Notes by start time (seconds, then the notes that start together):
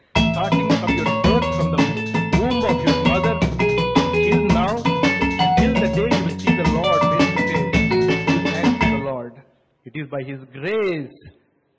0.15 A1 A3 E5, kick, closed hi-hat, muted conga, low conga, low agogo, maracas
0.25 high conga, low conga
0.34 closed hi-hat
0.44 maracas
0.52 C#4 B4, closed hi-hat, high conga, low agogo, maracas
0.60 low conga, maracas
0.70 A2, muted clean electric guitar stroke, snare, closed hi-hat, muted conga, maracas
0.79 low conga
0.87 C#4 A4, kick, closed hi-hat, low agogo, maracas
0.97 maracas
1.06 C#5, snare, closed hi-hat, high conga, low conga, low agogo
1.24 E2 A3 B4, kick, closed hi-hat, muted conga, maracas
1.33 high conga, maracas
1.42 C#5, closed hi-hat, low agogo
1.51 low conga, maracas
1.60 closed hi-hat, high conga
1.78 A2 C#4 A4, snare, closed hi-hat, muted conga, low agogo, maracas
1.88 high conga, low conga
1.97 A4, closed hi-hat
2.06 maracas
2.14 B3 A4, closed hi-hat, high conga, low agogo
2.25 low conga
2.32 E1 G#3, kick, closed hi-hat, muted conga, low conga, low agogo, maracas
2.44 high conga
2.50 B4, closed hi-hat
2.60 maracas
2.69 B3, closed hi-hat, high conga, low agogo, maracas
2.78 low conga, maracas
2.87 E2 B4, snare, closed hi-hat, muted conga, maracas
2.97 high conga, low conga
3.05 B3 C#5, kick, closed hi-hat, low conga, low agogo, maracas
3.14 maracas
3.24 closed hi-hat, high conga, low conga, low agogo
3.42 B1 G#3, muted clean electric guitar stroke, kick, closed hi-hat, muted conga, maracas
3.51 high conga, maracas
3.59 G#3 G#4, closed hi-hat, low agogo
3.69 low conga, maracas
3.78 B4, closed hi-hat, high conga
3.95 E2 C#4 B4, snare, closed hi-hat, muted conga, low agogo, maracas
4.05 high conga, low conga
4.13 G#4, closed hi-hat
4.23 maracas
4.31 B3, closed hi-hat, high conga, low agogo
4.49 F#1 A3, muted clean electric guitar stroke, kick, closed hi-hat, muted conga, low conga, low agogo, maracas
4.60 high conga, low conga
4.68 closed hi-hat
4.77 maracas
4.85 C#4 B4, closed hi-hat, high conga, low agogo, maracas
4.95 low conga, maracas
5.03 F#2 A4, snare, closed hi-hat, muted conga, maracas
5.13 low conga
5.21 C#4 A4, kick, closed hi-hat, low conga, low agogo, maracas
5.30 maracas
5.39 F#5, snare, closed hi-hat, high conga, low conga, low agogo
5.57 C#2 A3 B4, kick, closed hi-hat, muted conga, maracas
5.67 high conga, maracas
5.75 A3 C#5, closed hi-hat, low agogo
5.85 low conga, maracas
5.93 closed hi-hat, high conga
6.11 F#2 C#4, muted clean electric guitar stroke, snare, closed hi-hat, muted conga, low agogo, maracas
6.21 high conga, low conga
6.29 muted clean electric guitar stroke, closed hi-hat
6.39 maracas
6.47 B3 A4, closed hi-hat, high conga, low agogo
6.56 low conga
6.65 F#1 A3, kick, closed hi-hat, muted conga, low conga, low agogo, maracas
6.74 high conga, low conga, maracas
6.84 D5, closed hi-hat
6.92 low conga, maracas
7.01 D4, closed hi-hat, high conga, low agogo
7.11 low conga, maracas
7.19 F#2 A4, snare, closed hi-hat, muted conga, low conga, maracas
7.28 high conga, low conga
7.36 D4 B4, closed hi-hat, low conga, low agogo
7.47 maracas
7.54 closed hi-hat, high conga, low conga, low agogo
7.73 A1 A3 A4, kick, snare, muted conga, maracas
7.82 high conga
7.91 A3 F#4, low conga, low agogo
8.00 low conga, maracas
8.08 A4, snare, high conga
8.19 maracas
8.27 F#2 C#4 A4, snare, muted conga, low agogo, maracas
8.36 high conga, low conga
8.45 A4, snare, low conga
8.54 maracas
8.63 B3, snare, high conga, low agogo
8.81 A1 A3 A4, kick, china, muted conga, low agogo, maracas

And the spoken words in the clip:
starting from your birth, from the womb of your mother, till now, until the day you will see the Lord face to face, give thanks to the Lord. It is by His grace